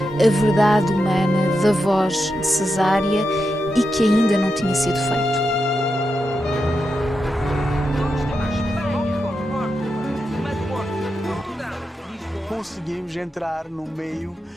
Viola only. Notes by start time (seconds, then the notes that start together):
Already playing: F4
0.53 F4
1.44 F4
2.33 G4
3.26 G4
4.17 G4
4.63 G#4
5.08 G#4
5.99 G#4
6.90 G#4
7.83 C4
8.33 A#3
8.82 A#3
9.32 F#3
9.82 F#3
10.32 G3
10.84 G3
11.37 D3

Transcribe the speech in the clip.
a verdade humana da voz de Cesária e que ainda não tinha sido feito. Conseguimos entrar num meio